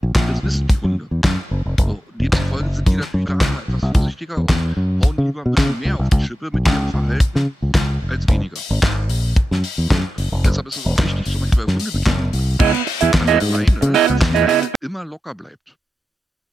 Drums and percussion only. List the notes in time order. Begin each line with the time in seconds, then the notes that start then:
0.15 kick, snare, clap, closed hi-hat
0.69 kick, closed hi-hat
1.24 kick, snare, clap, closed hi-hat
1.78 kick, closed hi-hat
2.32 kick, snare, clap, closed hi-hat
2.86 kick, closed hi-hat
3.01 snare
3.41 kick, snare, clap, closed hi-hat
3.95 kick, closed hi-hat
4.48 kick, snare, clap, closed hi-hat
5.03 kick, closed hi-hat
5.57 kick, snare, clap, closed hi-hat
6.11 kick, closed hi-hat
6.65 kick, snare, clap, closed hi-hat
7.20 kick, closed hi-hat
7.35 snare
7.74 kick, snare, clap, closed hi-hat
8.28 kick, closed hi-hat
8.56 open hi-hat
8.82 kick, snare, clap, closed hi-hat
9.09 open hi-hat
9.36 kick, closed hi-hat
9.52 snare
9.64 open hi-hat
9.90 kick, snare, clap, closed hi-hat
10.18 open hi-hat
10.44 kick, closed hi-hat
10.72 open hi-hat
10.98 kick, snare, clap, closed hi-hat
11.26 open hi-hat
11.52 kick, closed hi-hat
11.67 snare
11.80 open hi-hat
12.06 kick, snare, clap, closed hi-hat
12.33 open hi-hat
12.60 kick, crash
12.75 closed hi-hat
12.87 open hi-hat
13.01 closed hi-hat
13.14 kick, snare, clap
13.27 closed hi-hat
13.40 open hi-hat
13.55 closed hi-hat
13.68 kick, closed hi-hat
13.82 closed hi-hat
13.94 open hi-hat
14.08 closed hi-hat
14.21 kick, snare, clap
14.36 closed hi-hat
14.49 open hi-hat
14.63 closed hi-hat